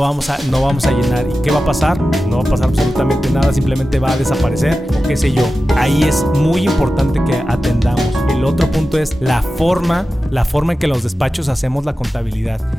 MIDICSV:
0, 0, Header, 1, 6, 480
1, 0, Start_track
1, 0, Key_signature, 4, "minor"
1, 0, Tempo, 647948
1, 622, Time_signature, 4, 2, 24, 8
1, 9357, End_track
2, 0, Start_track
2, 0, Title_t, "Clean electric guitar"
2, 0, Program_c, 0, 27
2, 618, Note_on_c, 0, 64, 77
2, 792, Note_off_c, 0, 64, 0
2, 1098, Note_on_c, 0, 63, 71
2, 1272, Note_off_c, 0, 63, 0
2, 1575, Note_on_c, 0, 64, 79
2, 1750, Note_off_c, 0, 64, 0
2, 1817, Note_on_c, 0, 63, 72
2, 1992, Note_off_c, 0, 63, 0
2, 2058, Note_on_c, 0, 66, 75
2, 2232, Note_off_c, 0, 66, 0
2, 2297, Note_on_c, 0, 68, 74
2, 2472, Note_off_c, 0, 68, 0
2, 2538, Note_on_c, 0, 64, 84
2, 2712, Note_off_c, 0, 64, 0
2, 3016, Note_on_c, 0, 63, 72
2, 3191, Note_off_c, 0, 63, 0
2, 3495, Note_on_c, 0, 64, 78
2, 3670, Note_off_c, 0, 64, 0
2, 3737, Note_on_c, 0, 63, 75
2, 3911, Note_off_c, 0, 63, 0
2, 3977, Note_on_c, 0, 66, 76
2, 4151, Note_off_c, 0, 66, 0
2, 4217, Note_on_c, 0, 68, 78
2, 4391, Note_off_c, 0, 68, 0
2, 4458, Note_on_c, 0, 64, 85
2, 4631, Note_off_c, 0, 64, 0
2, 4942, Note_on_c, 0, 63, 69
2, 5114, Note_off_c, 0, 63, 0
2, 5422, Note_on_c, 0, 64, 75
2, 5594, Note_off_c, 0, 64, 0
2, 5665, Note_on_c, 0, 63, 74
2, 5836, Note_off_c, 0, 63, 0
2, 5906, Note_on_c, 0, 66, 76
2, 6076, Note_off_c, 0, 66, 0
2, 6138, Note_on_c, 0, 68, 75
2, 6311, Note_off_c, 0, 68, 0
2, 6380, Note_on_c, 0, 64, 84
2, 6552, Note_off_c, 0, 64, 0
2, 6859, Note_on_c, 0, 63, 78
2, 7032, Note_off_c, 0, 63, 0
2, 7340, Note_on_c, 0, 64, 79
2, 7512, Note_off_c, 0, 64, 0
2, 7575, Note_on_c, 0, 63, 70
2, 7750, Note_off_c, 0, 63, 0
2, 7815, Note_on_c, 0, 66, 75
2, 7990, Note_off_c, 0, 66, 0
2, 8056, Note_on_c, 0, 68, 77
2, 8231, Note_off_c, 0, 68, 0
2, 9357, End_track
3, 0, Start_track
3, 0, Title_t, "Tine electric piano"
3, 0, Program_c, 1, 4
3, 630, Note_on_c, 1, 61, 76
3, 631, Note_on_c, 1, 54, 82
3, 632, Note_on_c, 1, 63, 70
3, 632, Note_on_c, 1, 64, 70
3, 632, Note_on_c, 1, 71, 87
3, 1064, Note_off_c, 1, 61, 0
3, 1065, Note_off_c, 1, 54, 0
3, 1065, Note_off_c, 1, 63, 0
3, 1065, Note_off_c, 1, 64, 0
3, 1065, Note_off_c, 1, 71, 0
3, 1111, Note_on_c, 1, 63, 77
3, 1112, Note_on_c, 1, 61, 70
3, 1113, Note_on_c, 1, 54, 81
3, 1114, Note_on_c, 1, 73, 89
3, 1116, Note_on_c, 1, 64, 76
3, 1440, Note_off_c, 1, 61, 0
3, 1440, Note_off_c, 1, 63, 0
3, 1441, Note_off_c, 1, 54, 0
3, 1442, Note_off_c, 1, 64, 0
3, 1442, Note_off_c, 1, 73, 0
3, 1475, Note_on_c, 1, 63, 65
3, 1478, Note_on_c, 1, 54, 75
3, 1479, Note_on_c, 1, 61, 66
3, 1479, Note_on_c, 1, 68, 75
3, 1480, Note_on_c, 1, 64, 65
3, 2118, Note_off_c, 1, 63, 0
3, 2119, Note_off_c, 1, 54, 0
3, 2120, Note_off_c, 1, 61, 0
3, 2120, Note_off_c, 1, 64, 0
3, 2120, Note_off_c, 1, 68, 0
3, 2187, Note_on_c, 1, 54, 79
3, 2187, Note_on_c, 1, 61, 70
3, 2189, Note_on_c, 1, 63, 73
3, 2189, Note_on_c, 1, 68, 85
3, 2190, Note_on_c, 1, 64, 71
3, 3048, Note_off_c, 1, 54, 0
3, 3048, Note_off_c, 1, 61, 0
3, 3049, Note_off_c, 1, 63, 0
3, 3049, Note_off_c, 1, 64, 0
3, 3049, Note_off_c, 1, 68, 0
3, 3148, Note_on_c, 1, 64, 62
3, 3150, Note_on_c, 1, 54, 67
3, 3150, Note_on_c, 1, 61, 65
3, 3151, Note_on_c, 1, 63, 64
3, 3152, Note_on_c, 1, 71, 76
3, 4007, Note_off_c, 1, 64, 0
3, 4008, Note_off_c, 1, 54, 0
3, 4008, Note_off_c, 1, 61, 0
3, 4009, Note_off_c, 1, 63, 0
3, 4009, Note_off_c, 1, 71, 0
3, 4222, Note_on_c, 1, 63, 83
3, 4223, Note_on_c, 1, 61, 74
3, 4224, Note_on_c, 1, 54, 82
3, 4224, Note_on_c, 1, 64, 78
3, 4224, Note_on_c, 1, 70, 97
3, 4440, Note_off_c, 1, 61, 0
3, 4440, Note_off_c, 1, 63, 0
3, 4441, Note_off_c, 1, 54, 0
3, 4441, Note_off_c, 1, 64, 0
3, 4441, Note_off_c, 1, 70, 0
3, 4462, Note_on_c, 1, 63, 77
3, 4463, Note_on_c, 1, 64, 81
3, 4464, Note_on_c, 1, 54, 85
3, 4464, Note_on_c, 1, 71, 95
3, 4465, Note_on_c, 1, 61, 75
3, 4898, Note_off_c, 1, 63, 0
3, 4899, Note_off_c, 1, 54, 0
3, 4899, Note_off_c, 1, 64, 0
3, 4899, Note_off_c, 1, 71, 0
3, 4900, Note_off_c, 1, 61, 0
3, 4934, Note_on_c, 1, 54, 81
3, 4936, Note_on_c, 1, 61, 71
3, 4937, Note_on_c, 1, 70, 90
3, 4938, Note_on_c, 1, 63, 75
3, 4938, Note_on_c, 1, 64, 78
3, 5270, Note_off_c, 1, 54, 0
3, 5271, Note_off_c, 1, 61, 0
3, 5271, Note_off_c, 1, 63, 0
3, 5271, Note_off_c, 1, 70, 0
3, 5272, Note_off_c, 1, 64, 0
3, 5311, Note_on_c, 1, 54, 70
3, 5312, Note_on_c, 1, 63, 65
3, 5313, Note_on_c, 1, 61, 72
3, 5314, Note_on_c, 1, 64, 75
3, 5315, Note_on_c, 1, 73, 79
3, 5954, Note_off_c, 1, 54, 0
3, 5954, Note_off_c, 1, 61, 0
3, 5954, Note_off_c, 1, 63, 0
3, 5955, Note_off_c, 1, 64, 0
3, 5956, Note_off_c, 1, 73, 0
3, 6035, Note_on_c, 1, 64, 69
3, 6036, Note_on_c, 1, 61, 72
3, 6036, Note_on_c, 1, 73, 94
3, 6037, Note_on_c, 1, 54, 75
3, 6038, Note_on_c, 1, 63, 69
3, 6890, Note_off_c, 1, 64, 0
3, 6891, Note_off_c, 1, 54, 0
3, 6891, Note_off_c, 1, 61, 0
3, 6891, Note_off_c, 1, 63, 0
3, 6891, Note_off_c, 1, 73, 0
3, 6990, Note_on_c, 1, 61, 64
3, 6991, Note_on_c, 1, 54, 74
3, 6994, Note_on_c, 1, 63, 66
3, 6996, Note_on_c, 1, 64, 63
3, 6996, Note_on_c, 1, 71, 77
3, 7829, Note_on_c, 1, 73, 67
3, 7849, Note_off_c, 1, 54, 0
3, 7849, Note_off_c, 1, 61, 0
3, 7851, Note_off_c, 1, 63, 0
3, 7851, Note_off_c, 1, 71, 0
3, 7852, Note_off_c, 1, 64, 0
3, 7947, Note_off_c, 1, 73, 0
3, 7951, Note_on_c, 1, 76, 60
3, 8052, Note_off_c, 1, 76, 0
3, 8063, Note_on_c, 1, 61, 80
3, 8065, Note_on_c, 1, 78, 57
3, 8066, Note_on_c, 1, 63, 77
3, 8066, Note_on_c, 1, 64, 72
3, 8066, Note_on_c, 1, 71, 92
3, 8067, Note_on_c, 1, 54, 82
3, 8281, Note_off_c, 1, 61, 0
3, 8282, Note_off_c, 1, 63, 0
3, 8282, Note_off_c, 1, 64, 0
3, 8282, Note_off_c, 1, 71, 0
3, 8283, Note_off_c, 1, 54, 0
3, 8287, Note_off_c, 1, 78, 0
3, 9357, End_track
4, 0, Start_track
4, 0, Title_t, "Fingered electric bass"
4, 0, Program_c, 2, 33
4, 626, Note_on_c, 2, 37, 95
4, 814, Note_off_c, 2, 37, 0
4, 1346, Note_on_c, 2, 32, 82
4, 1448, Note_off_c, 2, 32, 0
4, 1472, Note_on_c, 2, 40, 78
4, 1558, Note_off_c, 2, 40, 0
4, 1714, Note_on_c, 2, 37, 78
4, 1953, Note_on_c, 2, 32, 72
4, 1964, Note_off_c, 2, 37, 0
4, 2143, Note_off_c, 2, 32, 0
4, 2194, Note_on_c, 2, 37, 80
4, 2383, Note_off_c, 2, 37, 0
4, 2437, Note_on_c, 2, 40, 91
4, 2522, Note_off_c, 2, 40, 0
4, 2537, Note_on_c, 2, 37, 98
4, 2729, Note_off_c, 2, 37, 0
4, 3262, Note_on_c, 2, 32, 89
4, 3366, Note_off_c, 2, 32, 0
4, 3391, Note_on_c, 2, 40, 82
4, 3477, Note_off_c, 2, 40, 0
4, 3629, Note_on_c, 2, 37, 86
4, 3867, Note_on_c, 2, 32, 79
4, 3879, Note_off_c, 2, 37, 0
4, 4059, Note_off_c, 2, 32, 0
4, 4112, Note_on_c, 2, 37, 78
4, 4302, Note_off_c, 2, 37, 0
4, 4355, Note_on_c, 2, 40, 84
4, 4439, Note_off_c, 2, 40, 0
4, 4460, Note_on_c, 2, 37, 90
4, 4650, Note_off_c, 2, 37, 0
4, 5180, Note_on_c, 2, 32, 88
4, 5284, Note_off_c, 2, 32, 0
4, 5309, Note_on_c, 2, 40, 87
4, 5395, Note_off_c, 2, 40, 0
4, 5547, Note_on_c, 2, 37, 83
4, 5794, Note_on_c, 2, 32, 76
4, 5805, Note_off_c, 2, 37, 0
4, 5982, Note_off_c, 2, 32, 0
4, 6033, Note_on_c, 2, 37, 76
4, 6221, Note_off_c, 2, 37, 0
4, 6277, Note_on_c, 2, 40, 89
4, 6360, Note_off_c, 2, 40, 0
4, 6383, Note_on_c, 2, 37, 100
4, 6571, Note_off_c, 2, 37, 0
4, 7101, Note_on_c, 2, 32, 84
4, 7204, Note_off_c, 2, 32, 0
4, 7231, Note_on_c, 2, 40, 81
4, 7317, Note_off_c, 2, 40, 0
4, 7469, Note_on_c, 2, 37, 78
4, 7707, Note_on_c, 2, 32, 73
4, 7718, Note_off_c, 2, 37, 0
4, 7795, Note_off_c, 2, 32, 0
4, 7820, Note_on_c, 2, 35, 79
4, 8036, Note_off_c, 2, 35, 0
4, 9357, End_track
5, 0, Start_track
5, 0, Title_t, "Muted fingered electric bass strokes"
5, 1229, Note_on_c, 9, 29, 30
5, 1303, Note_off_c, 9, 29, 0
5, 1582, Note_on_c, 9, 29, 36
5, 1656, Note_off_c, 9, 29, 0
5, 3152, Note_on_c, 9, 29, 32
5, 3226, Note_off_c, 9, 29, 0
5, 3501, Note_on_c, 9, 29, 36
5, 3575, Note_off_c, 9, 29, 0
5, 5073, Note_on_c, 9, 29, 33
5, 5147, Note_off_c, 9, 29, 0
5, 5422, Note_on_c, 9, 29, 40
5, 5496, Note_off_c, 9, 29, 0
5, 6998, Note_on_c, 9, 29, 31
5, 7072, Note_off_c, 9, 29, 0
5, 7337, Note_on_c, 9, 29, 39
5, 7411, Note_off_c, 9, 29, 0
5, 9357, End_track
6, 0, Start_track
6, 0, Title_t, "Drums"
6, 154, Note_on_c, 9, 38, 65
6, 228, Note_off_c, 9, 38, 0
6, 286, Note_on_c, 9, 38, 74
6, 360, Note_off_c, 9, 38, 0
6, 395, Note_on_c, 9, 38, 78
6, 469, Note_off_c, 9, 38, 0
6, 516, Note_on_c, 9, 45, 81
6, 590, Note_off_c, 9, 45, 0
6, 624, Note_on_c, 9, 36, 109
6, 624, Note_on_c, 9, 42, 74
6, 698, Note_off_c, 9, 36, 0
6, 698, Note_off_c, 9, 42, 0
6, 754, Note_on_c, 9, 42, 37
6, 828, Note_off_c, 9, 42, 0
6, 859, Note_on_c, 9, 42, 59
6, 933, Note_off_c, 9, 42, 0
6, 994, Note_on_c, 9, 42, 39
6, 1068, Note_off_c, 9, 42, 0
6, 1101, Note_on_c, 9, 42, 80
6, 1110, Note_on_c, 9, 38, 97
6, 1176, Note_off_c, 9, 42, 0
6, 1184, Note_off_c, 9, 38, 0
6, 1342, Note_on_c, 9, 36, 79
6, 1342, Note_on_c, 9, 42, 59
6, 1416, Note_off_c, 9, 36, 0
6, 1416, Note_off_c, 9, 42, 0
6, 1580, Note_on_c, 9, 42, 79
6, 1654, Note_off_c, 9, 42, 0
6, 1714, Note_on_c, 9, 42, 37
6, 1788, Note_off_c, 9, 42, 0
6, 1817, Note_on_c, 9, 42, 58
6, 1891, Note_off_c, 9, 42, 0
6, 1950, Note_on_c, 9, 36, 70
6, 2024, Note_off_c, 9, 36, 0
6, 2056, Note_on_c, 9, 42, 80
6, 2065, Note_on_c, 9, 38, 106
6, 2130, Note_off_c, 9, 42, 0
6, 2139, Note_off_c, 9, 38, 0
6, 2188, Note_on_c, 9, 42, 37
6, 2262, Note_off_c, 9, 42, 0
6, 2302, Note_on_c, 9, 42, 58
6, 2376, Note_off_c, 9, 42, 0
6, 2431, Note_on_c, 9, 42, 37
6, 2505, Note_off_c, 9, 42, 0
6, 2538, Note_on_c, 9, 36, 105
6, 2538, Note_on_c, 9, 42, 74
6, 2612, Note_off_c, 9, 36, 0
6, 2612, Note_off_c, 9, 42, 0
6, 2673, Note_on_c, 9, 42, 35
6, 2747, Note_off_c, 9, 42, 0
6, 2782, Note_on_c, 9, 42, 58
6, 2856, Note_off_c, 9, 42, 0
6, 2911, Note_on_c, 9, 36, 70
6, 2912, Note_on_c, 9, 42, 36
6, 2985, Note_off_c, 9, 36, 0
6, 2986, Note_off_c, 9, 42, 0
6, 3021, Note_on_c, 9, 42, 73
6, 3030, Note_on_c, 9, 38, 106
6, 3095, Note_off_c, 9, 42, 0
6, 3104, Note_off_c, 9, 38, 0
6, 3259, Note_on_c, 9, 36, 78
6, 3261, Note_on_c, 9, 42, 57
6, 3333, Note_off_c, 9, 36, 0
6, 3335, Note_off_c, 9, 42, 0
6, 3390, Note_on_c, 9, 42, 33
6, 3465, Note_off_c, 9, 42, 0
6, 3495, Note_on_c, 9, 42, 75
6, 3569, Note_off_c, 9, 42, 0
6, 3638, Note_on_c, 9, 38, 31
6, 3712, Note_off_c, 9, 38, 0
6, 3734, Note_on_c, 9, 42, 55
6, 3809, Note_off_c, 9, 42, 0
6, 3868, Note_on_c, 9, 36, 80
6, 3868, Note_on_c, 9, 42, 32
6, 3877, Note_on_c, 9, 38, 32
6, 3942, Note_off_c, 9, 36, 0
6, 3942, Note_off_c, 9, 42, 0
6, 3951, Note_off_c, 9, 38, 0
6, 3975, Note_on_c, 9, 42, 76
6, 3984, Note_on_c, 9, 38, 98
6, 4049, Note_off_c, 9, 42, 0
6, 4058, Note_off_c, 9, 38, 0
6, 4110, Note_on_c, 9, 42, 32
6, 4184, Note_off_c, 9, 42, 0
6, 4218, Note_on_c, 9, 36, 79
6, 4218, Note_on_c, 9, 46, 77
6, 4292, Note_off_c, 9, 36, 0
6, 4292, Note_off_c, 9, 46, 0
6, 4352, Note_on_c, 9, 42, 34
6, 4361, Note_on_c, 9, 38, 32
6, 4427, Note_off_c, 9, 42, 0
6, 4435, Note_off_c, 9, 38, 0
6, 4459, Note_on_c, 9, 36, 104
6, 4460, Note_on_c, 9, 42, 72
6, 4533, Note_off_c, 9, 36, 0
6, 4535, Note_off_c, 9, 42, 0
6, 4596, Note_on_c, 9, 42, 35
6, 4670, Note_off_c, 9, 42, 0
6, 4701, Note_on_c, 9, 42, 59
6, 4775, Note_off_c, 9, 42, 0
6, 4834, Note_on_c, 9, 42, 39
6, 4908, Note_off_c, 9, 42, 0
6, 4941, Note_on_c, 9, 42, 82
6, 4950, Note_on_c, 9, 38, 96
6, 5015, Note_off_c, 9, 42, 0
6, 5024, Note_off_c, 9, 38, 0
6, 5180, Note_on_c, 9, 36, 78
6, 5183, Note_on_c, 9, 42, 59
6, 5254, Note_off_c, 9, 36, 0
6, 5257, Note_off_c, 9, 42, 0
6, 5423, Note_on_c, 9, 42, 85
6, 5497, Note_off_c, 9, 42, 0
6, 5558, Note_on_c, 9, 42, 38
6, 5632, Note_off_c, 9, 42, 0
6, 5665, Note_on_c, 9, 42, 54
6, 5739, Note_off_c, 9, 42, 0
6, 5793, Note_on_c, 9, 36, 78
6, 5867, Note_off_c, 9, 36, 0
6, 5904, Note_on_c, 9, 42, 80
6, 5913, Note_on_c, 9, 38, 105
6, 5978, Note_off_c, 9, 42, 0
6, 5987, Note_off_c, 9, 38, 0
6, 6035, Note_on_c, 9, 42, 38
6, 6109, Note_off_c, 9, 42, 0
6, 6144, Note_on_c, 9, 42, 64
6, 6218, Note_off_c, 9, 42, 0
6, 6272, Note_on_c, 9, 42, 37
6, 6346, Note_off_c, 9, 42, 0
6, 6379, Note_on_c, 9, 42, 83
6, 6380, Note_on_c, 9, 36, 110
6, 6453, Note_off_c, 9, 42, 0
6, 6454, Note_off_c, 9, 36, 0
6, 6512, Note_on_c, 9, 42, 40
6, 6586, Note_off_c, 9, 42, 0
6, 6616, Note_on_c, 9, 42, 66
6, 6690, Note_off_c, 9, 42, 0
6, 6751, Note_on_c, 9, 36, 75
6, 6751, Note_on_c, 9, 42, 41
6, 6825, Note_off_c, 9, 36, 0
6, 6825, Note_off_c, 9, 42, 0
6, 6858, Note_on_c, 9, 42, 77
6, 6867, Note_on_c, 9, 38, 97
6, 6933, Note_off_c, 9, 42, 0
6, 6941, Note_off_c, 9, 38, 0
6, 7099, Note_on_c, 9, 36, 73
6, 7099, Note_on_c, 9, 42, 56
6, 7173, Note_off_c, 9, 36, 0
6, 7173, Note_off_c, 9, 42, 0
6, 7236, Note_on_c, 9, 42, 36
6, 7310, Note_off_c, 9, 42, 0
6, 7354, Note_on_c, 9, 38, 61
6, 7428, Note_off_c, 9, 38, 0
6, 7579, Note_on_c, 9, 47, 70
6, 7653, Note_off_c, 9, 47, 0
6, 7829, Note_on_c, 9, 38, 74
6, 7903, Note_off_c, 9, 38, 0
6, 7954, Note_on_c, 9, 45, 74
6, 8028, Note_off_c, 9, 45, 0
6, 8063, Note_on_c, 9, 43, 95
6, 8137, Note_off_c, 9, 43, 0
6, 8193, Note_on_c, 9, 43, 81
6, 8268, Note_off_c, 9, 43, 0
6, 9357, End_track
0, 0, End_of_file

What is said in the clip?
vamos a, no vamos a llenar. ¿Y qué va a pasar? No va a pasar absolutamente nada, simplemente va a desaparecer o qué sé yo. Ahí es muy importante que atendamos. El otro punto es la forma, la forma en que los despachos hacemos la contabilidad.